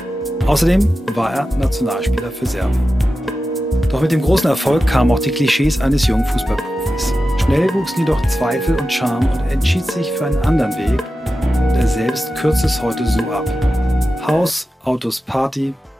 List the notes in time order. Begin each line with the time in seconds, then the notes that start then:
Already playing: F#3 B3 C#4 E4 F#4 A#4 C#5 F#5
0.25 shaker
0.41 F#1, kick, frame drum, shaker
0.53 F#4, shaker
0.68 shaker
0.81 F#2, shaker
0.96 shaker
1.08 cross-stick, shaker
1.23 F#5, shaker
1.35 E4, shaker
1.51 F#1 C#5, shaker
1.63 A#3 B3 D#4 A#4, kick, shaker
1.78 shaker
1.90 shaker
2.06 B1, shaker
2.18 F#4, cross-stick, shaker
2.45 kick, frame drum, shaker
2.61 B1, frame drum, shaker
2.73 shaker
2.88 F#5, shaker
3.01 F#1 D#4, kick, frame drum, shaker
3.16 C#5, shaker
3.28 A#4, cross-stick, shaker
3.44 shaker
3.56 shaker
3.71 B1, shaker
3.83 F#4, kick, shaker
3.99 shaker
4.11 shaker
4.26 B1, shaker
4.38 cross-stick, shaker
4.53 F#5
4.65 D#4, frame drum, shaker
4.81 B1 C#5, kick, frame drum, shaker
4.93 A#4, shaker
5.08 shaker
5.21 shaker
5.36 shaker
5.48 F#4, cross-stick, shaker
5.64 F#1, shaker
5.76 F#1, shaker
5.91 F#1, shaker
6.03 F#3 B3 C#4 G#4 F#5, kick, shaker
6.19 shaker
6.31 E4, shaker
6.46 F#1 C#5 A#5, shaker
6.58 A#4, cross-stick, shaker
6.86 B5, kick, frame drum, shaker
7.01 F#1, frame drum, shaker
7.13 F#4, shaker
7.29 shaker
7.41 F#2, kick, frame drum, shaker
7.57 shaker
7.69 A#5, cross-stick, shaker
7.84 F#5, shaker
7.96 E4, shaker
8.11 F#1 C#5, shaker
8.23 F#4 A#4 G#5, kick, shaker
8.39 shaker
8.51 shaker
8.66 F#1, shaker
8.78 F#4 F#5, cross-stick, shaker
9.06 shaker
9.22 F#1, kick, frame drum, shaker
9.34 shaker
9.49 F#5, shaker
9.61 F#2 E4, shaker
9.77 C#5, shaker
9.88 A#4 C#5, cross-stick, shaker
10.04 shaker
10.16 shaker
10.32 F#1, shaker
10.44 D#3 A#3 B3 F#4 F#5, kick, shaker
10.59 shaker
10.71 shaker
10.87 B1 E5, shaker
10.93 D#5
10.99 E5, cross-stick, shaker
11.14 F#5
11.26 D#4, kick, frame drum, shaker
11.42 B1 C#5, frame drum, shaker
11.54 A#4 F#5, shaker
11.70 shaker
11.81 F#1, kick, frame drum, shaker
11.97 shaker
12.09 cross-stick, shaker
12.24 shaker
12.36 shaker
12.52 B1, shaker
12.64 C#4, kick, shaker
12.79 F#5, shaker
12.91 D#4, shaker
13.07 B1 C#5, shaker
13.19 A#4, cross-stick, shaker
13.34 shaker
13.46 kick, frame drum, shaker
13.62 B1, kick, frame drum, shaker
13.74 F#4, shaker
13.89 shaker
14.01 F#1, shaker
14.17 shaker
14.29 C#5, cross-stick, shaker
14.44 A#4, shaker